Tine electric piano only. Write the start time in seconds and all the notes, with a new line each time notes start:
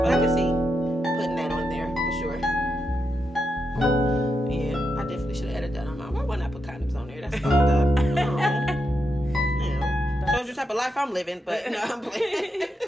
Already playing: E4 A4 C#5 F#5 A5
0.06 E3 B3
0.10 D4 F#4
0.15 G#4
0.22 A4
3.75 B2 A3
3.80 C#4 G#4
3.84 B4
7.44 C#3 G#3
7.49 D4 F4
7.53 A#4
7.60 B4